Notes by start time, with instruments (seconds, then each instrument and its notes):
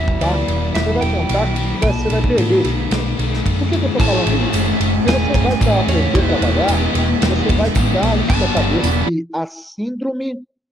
Already playing: picked electric bass E1, overdriven electric guitar E2 G3, clean electric guitar E3, analog synth pad G3 E4 B5, lead electric guitar E5
0.08 kick
0.21 picked electric bass D2, overdriven electric guitar B3, lead electric guitar D5, ride
0.48 picked electric bass E1, overdriven electric guitar E3, clean electric guitar B3, ride
0.75 picked electric bass E1, clean electric guitar G3, overdriven electric guitar B3, lead electric guitar E5, snare, ride
1.01 picked electric bass E1, overdriven electric guitar G3, clean electric guitar B3, lead electric guitar G5, ride
1.29 picked electric bass B1, overdriven electric guitar E3, clean electric guitar F#4, ride
1.56 overdriven electric guitar G3, clean electric guitar B3, ride
1.82 picked electric bass B1, clean electric guitar B2, overdriven electric guitar B2, analog synth pad D#4 A4, lead electric guitar A5, kick, ride
2.10 picked electric bass B1, overdriven electric guitar A3, ride
2.24 kick
2.37 picked electric bass A2, clean electric guitar F#3, overdriven electric guitar B3, ride
2.64 picked electric bass B1, overdriven electric guitar D#3, clean electric guitar D#4, ride
2.91 picked electric bass B1, clean electric guitar B3, overdriven electric guitar B3, snare, ride
3.18 picked electric bass B1, overdriven electric guitar A3, clean electric guitar D#4, ride
3.34 snare
3.45 picked electric bass F#2, overdriven electric guitar D#3, clean electric guitar A4, kick, ride
3.72 overdriven electric guitar A3, clean electric guitar D#4, ride
3.98 picked electric bass A1, clean electric guitar A2 E3 C#4 E4, overdriven electric guitar A2 E3 A3 C#4 A4, lead electric guitar A5, kick, crash
4.26 picked electric bass A1, ride
4.39 overdriven electric guitar A3 C#4 A4, muted clean electric guitar stroke
4.52 picked electric bass F#1, overdriven electric guitar A2 E3 A3 C#4 A4, clean electric guitar A2 E3 C#4 E4, ride, tambourine
4.79 picked electric bass F#1, overdriven electric guitar E3 A3 C#4 A4, clean electric guitar E3 C#4 E4, ride
4.93 clean electric guitar C#4 E4, muted overdriven electric guitar stroke
5.06 picked electric bass E1, overdriven electric guitar E3 A3 C#4 A4, lead electric guitar G#5, snare, ride
5.21 clean electric guitar C#4 E4
5.33 picked electric bass F#1, overdriven electric guitar E3 A3 C#4 A4, clean electric guitar E3 C#4 E4, kick, ride
5.47 muted overdriven electric guitar stroke, muted clean electric guitar stroke, snare
5.60 picked electric bass A1, overdriven electric guitar A2 E3 A3 C#4 A4, clean electric guitar A2 E3 C#4 E4, kick, ride, tambourine
5.86 picked electric bass E2, overdriven electric guitar E3 A3 C#4 A4, clean electric guitar E3 G#3 C#4, lead electric guitar C#5, ride
5.91 clean electric guitar E4
6.00 overdriven electric guitar A3 C#4 A4, clean electric guitar C#4 E4
6.05 clean electric guitar G#3
6.14 picked electric bass E1, overdriven electric guitar E2 B2 E3 B3 E4 G#4, clean electric guitar E3 G#3 B3 E4, lead electric guitar B4, kick, ride
6.41 picked electric bass E1, ride
6.54 overdriven electric guitar E3 B3 E4 G#4, muted clean electric guitar stroke
6.68 picked electric bass E1, overdriven electric guitar E2 B2 E3 B3 E4 G#4, clean electric guitar E3 G#3 B3 E4, ride, tambourine
6.95 picked electric bass E1, overdriven electric guitar E3 B3 E4 G#4, clean electric guitar E3 G#3 B3 E4, ride
7.08 clean electric guitar G#3 B3 E4, muted overdriven electric guitar stroke
7.20 picked electric bass E1, overdriven electric guitar E3 B3 E4 G#4, snare, ride
7.36 clean electric guitar G#3 B3 E4
7.48 picked electric bass E1, overdriven electric guitar E3 B3 E4 G#4, clean electric guitar E3 G#3 B3 E4, kick, ride
7.62 muted overdriven electric guitar stroke, muted clean electric guitar stroke, snare
7.74 picked electric bass A1, overdriven electric guitar E2 B2 E3 B3 E4 G#4, clean electric guitar E3 G#3 B3, kick, ride, tambourine
7.78 clean electric guitar E4
8.02 picked electric bass B1, overdriven electric guitar E3 B3 E4 G#4, clean electric guitar E3 G#3 B3 E4, ride
8.15 overdriven electric guitar E3 B3 E4 G#4, clean electric guitar G#3 B3 E4
8.28 picked electric bass G1, overdriven electric guitar G2 D3 G3 B3 D4 G4, clean electric guitar G3 B3 E4 B4 D5, analog synth pad G4 D5 G5 B5, lead electric guitar A5, kick, crash
8.56 picked electric bass G1, ride
8.69 overdriven electric guitar G3 B3 D4 G4, muted clean electric guitar stroke
8.83 picked electric bass E1, overdriven electric guitar G2 D3 G3 B3 D4 G4, clean electric guitar G3 B3 E4 B4 D5, ride, tambourine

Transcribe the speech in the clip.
tá? Você vai contar que você vai perder esse dinheiro. Por que, que eu estou falando isso? Porque você vai tá, aprender a trabalhar e você vai tirar isso da cabeça de a síndrome